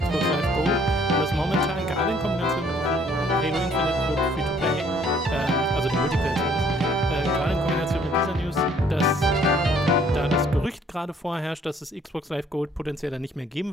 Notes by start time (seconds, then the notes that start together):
0.00 F2 F3
0.10 D#3 D#5, snare
0.21 C4 F4 G#4, snare
0.33 D5
0.43 C2 F3 F5, kick
0.65 G3 C4 F4 G#4 G5, snare
0.87 G2, kick
1.10 B3 D4 G4, snare
1.32 D2, kick
1.45 A3
1.52 G3 B3 D4 F4, snare
1.58 G5
1.73 E2 F#3
1.77 F#5
1.94 E3 B3 E4 G4
1.99 E5
2.19 B1
2.41 C3 B3 E4 G4 C5
2.62 E2 D3 D5
2.83 E3 B3 E4 G4 E5
3.05 B1 D3 D5
3.26 G3 B3 E4 G4 G5
3.49 C2 F#3
3.53 F#5
3.70 E3 C4 E4 G4 E5
3.94 C2
4.16 C3 C4 E4 F#4 C5
4.37 D2 G3 G5
4.59 A2 F#3 A3 D4 F#4 F#5
4.80 F#2 E3 E5
5.04 E2 A3 B3 D4 F#4 B5
5.25 E2 A3 A5, kick
5.38 snare
5.47 G3 B3 E4 G4 G5, snare
5.71 B1, kick
5.90 B3 B5, snare
5.94 B3 E4 G4
6.12 E2 A3 A5, kick
6.29 A3
6.35 G3 B3 E4 A4 G5, snare
6.59 B1, kick, snare
6.70 snare
6.80 G3 B3 E4 A4 G5, snare
7.03 C2, kick
7.24 F#3 C4 E4 G4 F#5, snare
7.34 E5
7.45 D2 E3 E5, kick
7.67 C4 E4 F#4, snare
7.90 E2, kick, snare
8.02 snare
8.12 B3 E4 G4
8.25 snare
8.35 D2, kick, snare
8.55 A3 D4 F#4, snare
8.68 snare
8.79 G1, kick
8.99 B3 D4 G4, snare
9.21 D2 G3 G5, kick
9.33 F5
9.42 F3 B3 D4 G4 F5, snare
9.55 snare
9.65 G1 D#3 D#5, kick
9.76 D5
9.86 B2 B3 D4 F4 B4, snare
10.09 D2, kick
10.31 B3 D4 F4, snare
10.53 C2, kick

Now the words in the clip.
Xbox Live Gold und das momentan gerade in Kombination mit diesem äh, Halo Infinite wird Free to Play, ähm, also der Multiplayer zumindest, äh, gerade in Kombination mit dieser News, dass da das Gerücht gerade vorherrscht, dass es Xbox Live Gold potenziell dann nicht mehr geben